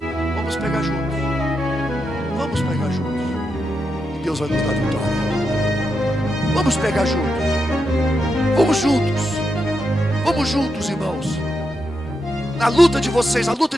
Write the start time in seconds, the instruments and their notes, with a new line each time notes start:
Already playing: trombone section B2 E3, harp E3 E4 G#4 B4 E5 G#5 B5, viola section B3, french horn section B3 E4, cello section E4, violin section E4 G#5, clarinet G#4, trumpet E5, flute section E5
0.05 harp B3
0.12 double bass section E2, clarinet B3, harp E4, cello section E4, trumpet E5, flute section E5
0.21 harp B3
0.28 viola section B3, violin section E4 G#5
0.37 harp B3
0.44 cello section B3, harp E4, trumpet B4, flute section B4
0.52 harp B3
0.60 double bass section C#2, harp C#3, trombone section C#3, cello section E3, french horn section G#3, clarinet C#4, viola section C#4, flute section E4, violin section E4 G#5, trumpet E4
0.68 harp G#3
0.76 harp C#4
0.84 harp E4
0.92 harp G#4
1.01 harp C#5
1.09 viola section C#4, clarinet E4, cello section E4, violin section E4 G#5, flute section E5, harp E5, trumpet E5
1.17 harp G#5
1.26 harp E5
1.33 harp G#5
1.40 cello section D#4, flute section D#5, trumpet D#5, harp E5
1.49 harp G#5
1.56 cello section C#4, viola section C#4, violin section E4 G#5, flute section C#5, trumpet C#5
1.65 harp G#4
1.73 harp E4
1.81 harp G#3
1.88 cello section B3, harp C#4, flute section B4, trumpet B4
1.97 harp G#3
2.04 double bass section E2, cello section A#3, harp C#4, flute section A#4, trumpet A#4
2.13 harp G#3
2.21 harp C#4
2.29 harp G#3, cello section G#3, flute section G#4, trumpet G#4
2.37 cello section A#3, harp C#4, flute section A#4, trumpet A#4
2.46 harp G#3
2.52 harp F#2, timpani F#2, double bass section F#2, trombone section D#3 F#3, cello section B3, french horn section B3 D#4, viola section B3, clarinet D#4, violin section D#4 B5, flute section B4, trumpet B4
2.62 harp F#3
2.78 cello section G#3, harp D#4, flute section G#4, trumpet G#4
2.85 cello section F#3, trumpet F#4, flute section F#4, harp B4
2.94 harp D#4
3.01 double bass section E2, clarinet B3, cello section B3, viola section B3, violin section D#4 B5, flute section B4, trumpet B4, harp D#5
3.11 harp B5
3.19 harp D#5
3.35 cello section G#3, flute section G#4, trumpet G#4, harp D#5
3.51 double bass section D#2, harp D#3, cello section G3, trombone section A#3, viola section C#4, french horn section C#4, clarinet D#4, violin section D#4 A#5, trumpet G4, flute section G4
3.60 harp A#3
3.67 harp C#4
3.76 harp D#4
3.83 harp A#4
3.92 harp C#5
4.00 harp D#5
4.08 harp A#5
4.16 harp D#5
4.24 harp A#5
4.31 harp G#2 D#5
4.35 harp C4
4.40 harp D#4 A#5
4.44 french horn section D#4, harp G#4
4.49 double bass section G#1, cello section G#2, trumpet D#4, viola section D#4 C5, violin section D#5, flute section D#5, tam-tam
4.66 viola section G#4 D#5
4.81 trombone section D#3 C4, french horn section C#4, trumpet C#4, viola section D#4 C5, violin section C#5, flute section C#5
4.98 double bass section G#1, cello section G#2, trumpet D#4, french horn section D#4, viola section G#4 D#5, flute section D#5, violin section D#5
5.14 viola section D#4 C5
5.30 trombone section D#3 C4, french horn section F4, trumpet F4, viola section G#4 D#5, flute section F5, violin section F5
5.45 double bass section G#1, cello section G#2, french horn section D#4, viola section D#4 C5, trumpet D#4, violin section D#5, flute section D#5
5.62 viola section G#4 D#5
5.78 trombone section D#3 C4, viola section D#4 C5
5.93 double bass section G#1, cello section G#2, french horn section C4, trumpet C4, viola section G#4 D#5, violin section C5, flute section C5
6.10 viola section D#4 C5
6.25 harp D#3, trombone section D#3 C4, french horn section D#4, trumpet D#4, viola section G#4 D#5, violin section D#5, flute section D#5
6.29 harp A#3
6.34 harp D#4
6.38 harp G4
6.43 double bass section D#2, cello section D#2, timpani D#3, viola section A#4 D#5
6.59 viola section G4 G5
6.73 trombone section D#3 G3, french horn section C#4, trumpet C#4, viola section A#4 D#5, violin section C#5, flute section C#5
6.90 cello section D#2, double bass section D#2, french horn section C4, trumpet C4, viola section G4 G5, violin section C5, flute section C5
7.08 viola section A#4 D#5
7.22 trombone section D#3 G3, french horn section A#3, trumpet A#3, viola section G4 G5, violin section A#4, flute section A#4
7.37 double bass section D#2, cello section D#2, french horn section D#4, trumpet D#4, viola section A#4 D#5, violin section D#5, flute section D#5
7.55 viola section G4 G5
7.70 trombone section D#3 G3, trumpet C#4, french horn section C#4, viola section A#4 D#5, violin section C#5, flute section C#5
7.86 double bass section D#2, cello section D#2, french horn section C4, trumpet C4, viola section G4 G5, violin section C5, flute section C5
8.02 viola section A#4 D#5
8.17 harp G#2, trombone section D#3 G3, trumpet A#3, french horn section A#3, viola section G4 G5, flute section A#4, violin section A#4
8.21 harp G#3
8.26 harp D#4
8.30 double bass section G#1, french horn section C4, harp G#4
8.35 cello section G#2, trumpet C4, viola section C5 D#5, flute section C5, violin section C5
8.51 viola section G#4 C5
8.66 trombone section D#3 G#3, trumpet G4, french horn section G4, viola section C5 D#5, violin section G5, flute section G5
8.82 double bass section G#1, cello section G#2, french horn section F4, trumpet F4, viola section G#4 C5, violin section F5, flute section F5
8.99 viola section C5 D#5
9.15 trombone section D#3 G#3, trumpet D#4, french horn section D#4, viola section G#4 C5, violin section D#5, flute section D#5
9.31 double bass section G#1, cello section G#2, french horn section D#4, trumpet D#4, viola section C5 D#5, flute section D#5, violin section D#5
9.47 viola section G#4 C5
9.55 trumpet F4, french horn section F4, violin section F5, flute section F5
9.63 trombone section D#3 G#3, french horn section D#4, trumpet D#4, viola section C5 D#5, flute section D#5, violin section D#5
9.79 double bass section G#1, cello section G#2, trumpet C4, french horn section C4, viola section G#4 C5, flute section C5, violin section C5
9.95 trumpet C#4, french horn section C#4, viola section C5 D#5, flute section C#5, violin section C#5
10.10 harp D#3, trombone section D#3 G#3, trumpet D#4, french horn section D#4, viola section G#4 C5, flute section D#5, violin section D#5
10.15 harp G#3
10.19 harp D#4
10.24 cello section D#2, french horn section C4, harp G#4, violin section C5
10.28 double bass section D#2, trumpet C4, flute section C5, violin section C5, viola section C5 D#5
10.44 viola section G#4 C5
10.52 trumpet C#4, french horn section C#4, violin section C#5, flute section C#5
10.59 trombone section D#3 G#3, french horn section D#4, trumpet D#4, viola section C5 D#5, violin section D#5, flute section D#5
10.75 cello section D#2, double bass section D#2, french horn section G#3, trumpet G#3, violin section G#4, viola section G#4 C5, flute section G#4
10.92 viola section C5 D#5
11.00 trumpet A#3, french horn section A#3, violin section A#4, flute section A#4
11.07 harp D#3, trombone section D#3 G#3, french horn section C4, trumpet C4, viola section G#4 C5, violin section C5, flute section C5
11.12 harp A#3
11.16 harp D#4
11.21 timpani D#3, french horn section D#4, harp G4, violin section D#5
11.25 cello section D#2, double bass section D#2, trumpet D#4, viola section A#4 D#5, violin section D#5, flute section D#5
11.41 viola section G4 G5
11.57 trombone section D#3 G3, viola section A#4 D#5
11.74 double bass section D#2, cello section D#2, viola section G4 G5
11.91 viola section A#4 D#5
12.05 harp C#3, trombone section D#3 G3, viola section G4 G5
12.10 harp C#4
12.14 harp D#4
12.19 double bass section C#2, french horn section F4, harp G#4, flute section F5
12.23 cello section C#2, viola section F4 D#5, trumpet F4, violin section F5
12.39 viola section G#4 C#5
12.55 trombone section D#3 G#3, french horn section D#4, trumpet D#4, viola section F4 D#5, flute section D#5, violin section D#5
12.71 cello section C#2, double bass section C#2, french horn section F4, trumpet F4, viola section G#4 C#5, violin section F5, flute section F5
12.86 viola section F4 D#5
13.02 trombone section D#3 G#3, french horn section G4, trumpet G4, viola section G#4 C#5, violin section G5, flute section G5
13.18 cello section C#2, double bass section C#2, french horn section F4, viola section F4 D#5, trumpet F4, violin section F5, flute section F5
13.35 viola section G#4 C#5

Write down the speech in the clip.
vamos pegar juntos. Vamos pegar juntos. E Deus vai nos dar vitória. Vamos pegar juntos. Vamos juntos. Vamos juntos, irmãos. Na luta de vocês, a luta